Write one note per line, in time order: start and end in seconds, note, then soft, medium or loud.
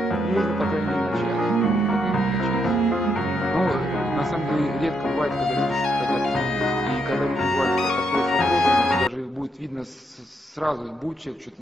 0.00 0.12 F#2 soft
0.00 0.12 A#3 medium
0.00 0.12 C#4 soft
0.00 0.13 F#4 soft
0.00 0.11 A#4 soft
0.00 0.13 A#4 soft
0.09 0.35 F2 medium
0.09 0.86 G#3 medium
0.09 0.63 B4 soft
0.36 0.59 C#4 soft
0.36 0.59 G#4 soft
0.36 0.59 B4 soft
0.61 0.86 F#2 medium
0.61 1.10 A#4 soft
0.88 1.09 C#4 soft
0.88 1.10 F#4 soft
0.88 1.10 A#4 soft
1.11 1.36 A#2 medium
1.11 1.52 F3 medium
1.11 1.62 G#4 medium
1.37 1.60 D4 soft
1.37 1.60 G#4 soft
1.37 1.60 A#4 soft
1.50 1.64 A#3 medium
1.61 1.87 D#2 medium
1.61 2.01 G#3 medium
1.61 2.12 F#4 medium
1.89 2.11 A#3 soft
1.89 2.11 F#4 soft
1.89 2.12 A#4 soft
2.01 2.16 F#3 medium
2.14 2.38 C2 medium
2.14 2.55 G3 medium
2.14 2.67 A#4 medium
2.39 2.62 C4 soft
2.39 2.62 E4 soft
2.39 2.62 A#4 soft
2.54 2.64 C4 medium
2.64 2.89 F2 medium
2.64 3.02 A#3 medium
2.64 3.17 G#4 medium
2.91 3.14 C4 soft
2.91 3.14 F4 soft
2.91 3.14 G#4 soft
3.05 3.16 G#3 medium
3.15 3.41 F#2 medium
3.15 3.54 C#3 medium
3.15 3.70 A#4 medium
3.42 3.65 A#3 soft
3.42 3.65 C#4 soft
3.42 3.66 F#4 soft
3.57 3.61 F#3 medium
3.67 3.93 C2 medium
3.67 4.08 F3 medium
3.67 4.72 G#4 soft
3.94 4.19 G#3 soft
3.94 4.19 D#4 soft
3.94 4.19 F#4 soft
4.10 4.22 D#3 medium
4.21 4.49 C#2 soft
4.21 4.76 F3 medium
4.49 5.00 G#3 soft
4.49 5.00 C#4 soft
4.49 5.00 F4 soft
4.77 5.07 G#4 soft
5.04 5.28 G#3 soft
5.04 5.29 C#4 soft
5.04 5.29 F4 soft
5.04 5.31 A#4 soft
5.30 5.56 C#2 medium
5.30 6.32 F4 medium
5.30 5.68 F5 medium
5.57 6.05 G#3 soft
5.57 6.06 C#4 soft
5.57 6.06 F4 soft
5.72 5.86 A#5 medium
5.84 6.26 G#5 medium
6.08 6.33 G#3 soft
6.08 6.33 C#4 soft
6.08 6.33 F4 soft
6.25 6.38 F5 medium
6.35 6.60 C2 medium
6.35 6.89 G#4 medium
6.35 7.13 D#5 medium
6.61 6.84 G#3 soft
6.61 6.84 D#4 soft
6.61 6.84 F#4 soft
6.86 7.12 C#2 medium
6.86 7.14 A#4 medium
7.12 7.35 G#3 soft
7.12 7.36 C#4 soft
7.12 7.36 F4 soft
7.12 7.37 G#4 medium
7.37 7.63 F#2 medium
7.37 7.90 F#4 medium
7.37 7.79 A#5 medium
7.64 8.11 A#3 soft
7.64 8.11 C#4 soft
7.64 8.11 F#4 soft
7.78 7.91 D#6 medium
7.89 8.39 A#4 medium
7.89 8.27 C#6 medium
8.14 8.37 A#3 soft
8.14 8.37 C#4 soft
8.14 8.37 F#4 medium
8.29 8.42 A#5 medium
8.39 8.64 F2 medium
8.39 8.93 G#4 medium
8.39 8.93 G#5 medium
8.65 8.88 B3 soft
8.65 8.88 C#4 medium
8.65 8.88 G#4 medium
8.90 9.07 F#2 medium
8.90 9.07 F#4 medium
8.90 9.07 A#5 medium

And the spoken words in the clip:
нужно, по крайней мере, начать. Нужно, по крайней мере, начать. Но э, на самом деле редко бывает, когда люди что-то хотят изменить. И когда люди бывают подходят с вопросом, это даже будет видно сразу, будет человек что-то